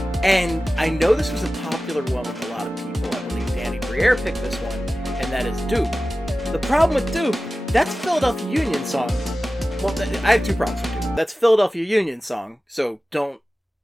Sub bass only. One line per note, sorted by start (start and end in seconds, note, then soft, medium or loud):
0.00 0.16 A#1 loud
0.14 0.48 F1 loud
0.49 0.65 A#1 loud
0.67 1.53 A#1 medium
3.30 3.46 C2 medium
3.47 4.34 F#1 loud
4.35 5.77 F#1 loud
5.76 6.09 C#2 loud
6.11 6.26 F#1 medium
6.28 7.15 F#1 medium
9.09 9.95 A#1 medium
9.96 11.17 A#1 loud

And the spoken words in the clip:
And I know this was a popular one with a lot of people. I believe Danny Briere picked this one, and that is Doop. The problem with Doop, that's a Philadelphia Union song. Well, I have two problems with Doop. That's Philadelphia Union song, so don't